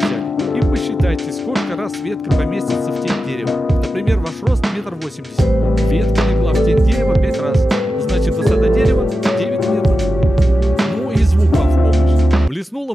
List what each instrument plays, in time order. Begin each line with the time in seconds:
Already playing: felt piano D3 C4 F4 C#5 E5
0.00 snare, clap, closed hi-hat
0.38 felt piano D3 C4 F4 G4, snare, closed hi-hat
0.47 felt piano A4
0.62 kick, closed hi-hat
0.76 closed hi-hat
1.00 kick
1.19 closed hi-hat
1.39 closed hi-hat
1.55 snare, clap, closed hi-hat
1.94 closed hi-hat
2.28 felt piano C#3 B3 F4 A#4 D#5, kick, closed hi-hat
2.67 felt piano C#3 B3 F4 A#4 D#5, closed hi-hat
2.96 closed hi-hat
3.08 snare, clap, closed hi-hat
3.44 felt piano C#3 B3 F4 A#4 D#5, closed hi-hat
3.69 kick, closed hi-hat
3.83 closed hi-hat
4.07 kick
4.26 closed hi-hat
4.47 kick, closed hi-hat
4.64 snare, clap, closed hi-hat
5.02 closed hi-hat
5.25 closed hi-hat
5.38 sub bass A1, felt piano A2 G3 C4 B4, ambient pad A3 C4 G4 A4, vibraphone C5, kick, closed hi-hat, shaker
5.62 felt piano A2 G3 C4 B4
5.77 vibraphone B4, closed hi-hat, shaker
6.01 closed hi-hat, shaker
6.15 snare, clap, closed hi-hat, shaker
6.49 felt piano A2, vibraphone B4
6.53 felt piano G3 C4 D5, vibraphone A4, closed hi-hat, shaker
6.77 sub bass B1, kick, shaker
6.92 sub bass G1, vibraphone C5, closed hi-hat, shaker
7.15 kick
7.30 closed hi-hat, shaker
7.54 kick, closed hi-hat
7.70 vibraphone B4, snare, clap, closed hi-hat, shaker
8.08 sub bass A1, closed hi-hat, shaker
8.31 shaker
8.41 felt piano A2 G3, vibraphone G#4
8.46 sub bass A1, ambient pad C#4, felt piano F4 C#5, vibraphone A4, kick, closed hi-hat, shaker
8.67 felt piano A2 G3 F4 B4
8.77 felt piano C#5
8.84 sub bass F1, vibraphone B4, kick, closed hi-hat, shaker
9.08 closed hi-hat, shaker
9.23 vibraphone C#5, snare, clap, closed hi-hat, shaker
9.58 felt piano A2 G3 F4 F#4, shaker
9.63 closed hi-hat
9.68 felt piano G4
9.85 sub bass G1, kick, shaker
9.99 closed hi-hat, shaker
10.23 kick
10.38 sub bass B1, kick, closed hi-hat, shaker
10.62 closed hi-hat
10.77 snare, clap, closed hi-hat, shaker
11.15 sub bass D#2, kick, closed hi-hat, shaker
11.39 shaker
11.52 sub bass D2, felt piano D3 C4 F4 E5, ambient pad D3 C4 F4 E5, kick, closed hi-hat, shaker
11.76 felt piano D3 C4 F4 E5
11.92 closed hi-hat, shaker
12.16 closed hi-hat, shaker
12.30 snare, closed hi-hat, shaker
12.34 clap